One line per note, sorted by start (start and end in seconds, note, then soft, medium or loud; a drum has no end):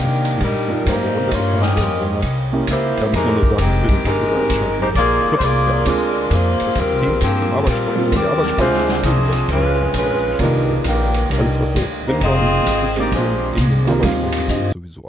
0.00 0.39 C3 medium
0.00 0.43 D#3 medium
0.00 0.43 A#3 medium
0.00 0.43 D4 medium
0.00 0.43 G4 medium
0.25 ride soft
0.40 0.85 A#2 medium
0.40 kick soft
0.40 ride medium
0.44 0.85 G3 medium
0.44 0.85 D4 medium
0.44 0.85 D#4 medium
0.44 0.85 A#4 medium
0.69 0.84 D4 medium
0.69 0.84 D#4 medium
0.69 0.84 F4 soft
0.69 0.85 A#4 medium
0.86 1.30 G#2 medium
0.86 1.32 A#3 medium
0.86 1.33 D#4 medium
0.86 1.33 G4 medium
0.86 1.33 C5 medium
0.86 kick soft
0.86 hi-hat pedal soft
0.86 ride medium
1.31 1.76 G2 medium
1.31 1.62 A#3 medium
1.31 1.62 F4 medium
1.31 1.61 G4 medium
1.31 1.62 C#5 loud
1.31 kick soft
1.31 ride medium
1.62 2.07 C#4 medium
1.62 2.07 G4 medium
1.62 2.07 A#4 medium
1.62 2.07 D#5 medium
1.62 snare soft
1.77 2.21 F2 medium
1.77 kick soft
1.77 hi-hat pedal medium
1.77 ride medium
2.22 2.66 C2 medium
2.22 kick soft
2.22 ride medium
2.53 2.67 A#3 medium
2.53 2.67 C#4 medium
2.53 2.67 E4 medium
2.53 2.67 G4 medium
2.67 2.95 C#2 medium
2.67 3.11 E4 medium
2.67 3.12 C5 medium
2.67 kick soft
2.67 hi-hat pedal medium
2.67 ride medium
2.71 3.12 A#3 medium
2.71 3.12 G4 medium
2.97 muted upright bass stroke soft
2.97 ride soft
3.13 3.57 F2 medium
3.13 3.57 G#3 medium
3.13 3.57 D#4 medium
3.13 3.57 G4 medium
3.13 3.57 A#4 loud
3.13 kick soft
3.13 ride medium
3.43 kick soft
3.58 3.86 F1 medium
3.58 4.06 D#3 medium
3.58 4.06 G#3 medium
3.58 4.06 G4 medium
3.58 kick soft
3.58 hi-hat pedal medium
3.58 ride medium
3.62 4.06 C4 medium
3.89 kick soft
3.89 ride soft
4.04 4.48 G1 medium
4.04 4.76 G#3 medium
4.04 4.76 D#4 medium
4.04 4.76 G4 medium
4.04 4.76 A#4 loud
4.04 kick soft
4.04 ride medium
4.33 4.48 G#3 medium
4.33 4.48 C4 soft
4.33 4.49 D#4 soft
4.33 4.49 G4 medium
4.50 4.94 G#1 medium
4.50 kick soft
4.50 hi-hat pedal medium
4.50 ride medium
4.82 4.89 G#3 medium
4.82 4.88 D#4 medium
4.82 4.89 G4 medium
4.82 4.88 C5 medium
4.95 5.22 A#1 medium
4.95 5.34 A#3 medium
4.95 5.34 F4 medium
4.95 5.34 G#4 loud
4.95 5.34 D5 loud
4.95 kick soft
4.95 ride medium
5.24 muted upright bass stroke soft
5.38 5.84 C2 medium
5.38 5.41 C5 medium
5.38 kick soft
5.38 hi-hat pedal soft
5.38 ride medium
5.43 5.87 A#3 medium
5.43 5.87 F4 medium
5.43 5.87 G#4 medium
5.43 5.87 D5 loud
5.85 6.30 D2 medium
5.85 6.12 G#3 medium
5.85 6.32 G#3 medium
5.85 6.12 C4 soft
5.85 6.13 D4 soft
5.85 6.13 F4 medium
5.85 6.32 A#4 medium
5.85 kick soft
5.85 ride medium
5.89 6.33 D4 medium
5.89 6.32 F4 medium
6.30 6.58 F2 medium
6.30 6.78 A#3 medium
6.30 6.78 F4 medium
6.30 6.78 G#4 medium
6.30 6.78 C5 medium
6.30 kick soft
6.30 hi-hat pedal soft
6.30 ride medium
6.60 muted upright bass stroke soft
6.60 ride soft
6.75 6.92 D#2 medium
6.75 7.23 G3 medium
6.75 7.23 C4 medium
6.75 7.23 F4 medium
6.75 kick soft
6.75 ride medium
6.79 7.23 A#4 loud
6.92 7.06 C2 medium
7.07 7.21 A#1 medium
7.21 7.65 G2 medium
7.21 7.65 F3 medium
7.21 7.65 A#3 medium
7.21 7.65 C4 medium
7.21 7.65 G4 medium
7.21 kick soft
7.21 hi-hat pedal medium
7.21 ride medium
7.66 8.11 A#2 medium
7.66 8.14 G3 medium
7.66 8.14 C4 medium
7.66 8.14 F4 medium
7.66 8.14 A#4 medium
7.66 kick soft
7.66 ride medium
7.95 8.10 G3 medium
7.95 8.11 A#3 soft
7.95 8.11 C4 soft
7.95 8.11 F4 medium
8.12 8.56 D#2 medium
8.12 8.59 C4 medium
8.12 8.59 G4 medium
8.12 8.60 A#4 medium
8.12 8.59 D5 medium
8.12 kick soft
8.12 hi-hat pedal medium
8.12 ride medium
8.42 snare soft
8.57 9.02 D2 medium
8.57 9.48 G#3 medium
8.57 9.02 G#3 medium
8.57 9.49 C4 soft
8.57 9.02 D4 medium
8.57 9.49 F4 medium
8.57 9.02 F4 medium
8.57 9.02 C5 loud
8.57 9.49 E5 medium
8.57 kick soft
8.57 ride medium
8.73 snare soft
8.88 snare soft
9.03 9.47 C2 medium
9.03 9.50 F3 medium
9.03 9.50 C4 medium
9.03 9.50 D4 medium
9.03 9.50 G#4 medium
9.03 kick soft
9.03 hi-hat pedal medium
9.03 ride medium
9.32 ride soft
9.48 9.93 C#2 medium
9.48 9.93 C#4 medium
9.48 9.93 F4 medium
9.48 9.93 B4 medium
9.48 kick soft
9.48 ride medium
9.52 9.93 G#3 medium
9.93 10.38 A#1 medium
9.93 10.38 G#3 medium
9.93 10.38 F4 medium
9.93 kick soft
9.93 hi-hat pedal medium
9.93 ride medium
9.98 10.38 C#4 medium
9.98 10.38 B4 medium
10.39 10.83 C2 medium
10.39 11.67 D#3 medium
10.39 10.74 G3 medium
10.39 11.66 A#3 medium
10.39 10.74 D4 medium
10.39 10.74 D#4 medium
10.39 11.67 F4 medium
10.39 10.74 A#4 medium
10.39 11.66 D5 medium
10.39 kick soft
10.39 ride medium
10.84 11.29 A#1 medium
10.84 11.29 D#3 medium
10.84 11.29 A#3 medium
10.84 11.29 D4 medium
10.84 11.29 G4 medium
10.84 kick soft
10.84 hi-hat pedal medium
10.84 ride medium
11.14 ride soft
11.30 11.74 C2 medium
11.30 11.73 G3 medium
11.30 11.73 D4 medium
11.30 11.73 D#4 medium
11.30 11.74 A#4 medium
11.30 kick soft
11.30 ride medium
11.76 12.20 D2 medium
11.76 kick soft
11.76 hi-hat pedal medium
11.76 ride medium
12.07 12.21 A#3 medium
12.07 12.21 D#4 medium
12.07 12.21 G4 medium
12.07 12.21 C5 medium
12.21 12.65 F1 medium
12.21 12.93 C4 medium
12.21 12.93 F4 loud
12.21 12.93 G#4 medium
12.21 12.93 D#5 loud
12.21 kick soft
12.21 ride medium
12.66 13.10 G#1 medium
12.66 kick soft
12.66 hi-hat pedal medium
12.66 ride medium
12.96 13.10 G#3 medium
12.96 13.13 A#3 medium
12.96 13.11 C4 medium
12.96 13.11 D4 soft
12.96 13.11 G4 medium
12.96 13.13 G4 medium
12.96 13.13 D5 medium
12.96 ride soft
13.00 13.13 D#4 medium
13.11 13.56 A#1 medium
13.11 13.56 G#3 medium
13.11 13.56 D4 medium
13.11 13.56 F4 medium
13.11 13.56 C5 medium
13.11 kick soft
13.11 ride medium
13.57 14.01 C2 medium
13.57 kick soft
13.57 hi-hat pedal medium
13.57 ride medium
13.86 14.01 D#3 medium
13.86 14.02 A#3 medium
13.86 14.01 C4 medium
13.86 14.02 F4 medium
13.86 14.02 G4 medium
13.86 ride soft
14.03 14.47 D#2 medium
14.03 14.73 D#3 medium
14.03 14.73 G3 medium
14.03 14.73 C4 soft
14.03 14.73 C4 medium
14.03 14.73 F4 medium
14.03 14.46 F5 medium
14.03 kick soft
14.03 ride medium
14.32 ride medium
14.48 14.73 G2 medium
14.48 14.73 D#5 medium
14.48 kick soft
14.48 hi-hat pedal medium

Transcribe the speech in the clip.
Das System muss nicht sauber runtergefahren werden, sondern da muss man nur sagen, ich will den Computer ausschalten, dann flupp ist der aus. Das System ist im Arbeitsspeicher drin. Der Arbeitsspeicher wird sowieso gelöscht, wenn der Computer ausgeschaltet wird. Alles, was da jetzt drin war in diesem Betriebssystem, in dem Arbeitsspeicher, ist jetzt sowieso